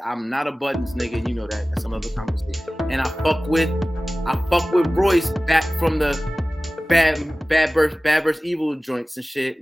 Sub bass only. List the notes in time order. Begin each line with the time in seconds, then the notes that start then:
0.74 D2
1.14 D2
1.51 D2
1.91 D1
2.28 D2
2.79 D2
3.19 D2
3.56 D2
3.96 D1
4.33 D2
4.85 D2
5.24 D2
5.62 D2
6.01 D1
6.38 D2
6.90 D2
7.29 D2
7.67 D2
8.06 D1
8.44 D2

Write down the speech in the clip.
I'm not a Budden's nigga, and you know that. That's another mm. conversation. And I fuck with I fuck with Royce back from the bad bad burst Bad Meets Evil joints and shit